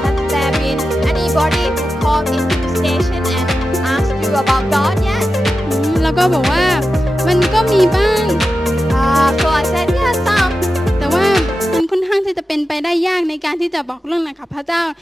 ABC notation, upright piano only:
X:1
M:4/4
L:1/8
Q:1/4=122
K:Eblyd
V:1 name="Upright piano"
G B E G B B, B B, | A, C F A F A C F | G A, G A, A, A A A, | B, C E G E G C E |
B B, B B, B, E G B | F A C F A A, A A, |]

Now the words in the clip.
Has there been anybody who called into the station and asked you about God yet? อืมแล้วก็บอกว่ามันก็มีบ้าง Uh, so I said, yeah, some. แต่ว่ามันค่อนข้างที่จะเป็นไปได้ยากในการที่จะบอกเรื่องอะไรกับพระเจ้า